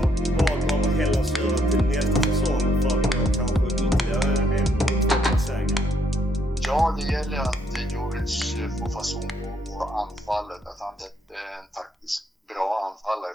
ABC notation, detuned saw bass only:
X:1
M:4/4
L:1/16
Q:"Swing 16ths" 1/4=136
K:Gm
V:1 name="Detuned saw bass" clef=bass
F,,,6 G,,,4 D,,4 B,,,2 | G,,,6 G,,,4 F,,,6- | F,,,6 G,,,4 D,,2 A,,,2 B,,,2 | G,,,6 G,,,4 F,,,6- |
F,,,6 G,,,4 D,,4 B,,,2 | G,,,6 G,,,4 F,,,6- | F,,,6 G,,,4 D,,4- D,, z |]